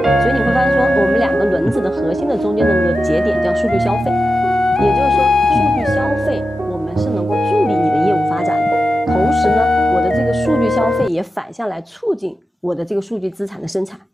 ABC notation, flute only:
X:1
M:3/4
L:1/16
Q:1/4=83
K:Ebdor
V:1 name="Flute"
d8- d2 z2 | d2 e4 f a g4 | a6 d4 z2 | z2 a2 g4 f4 |
g6 e2 c4 |]